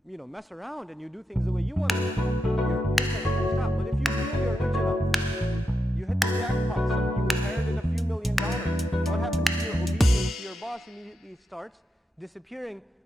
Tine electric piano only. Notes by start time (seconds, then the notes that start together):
1.90 A3 D4 F#4 B4
2.17 A3 D4 F#4 B4
2.44 A3 D4 F#4 A4
2.57 A3 D4 F#4 B4
3.25 A3 E4 F#4 C#5
4.06 A3 E4 F#4 C#5
4.33 A3 E4 F#4 C#5
4.60 A3 E4 F#4 B4
4.73 A3 E4 F#4 C#5
6.22 A3 D4 F#4 B4
6.49 A3 D4 F#4 B4
6.76 A3 D4 F#4 B4
6.89 A3 D4 F#4 B4
8.38 G3 D4 E4 B4
8.65 G3 D4 E4 B4
8.92 G3 D4 E4 B4
9.06 G3 D4 E4 D5
10.01 A3 D4 F#4 B4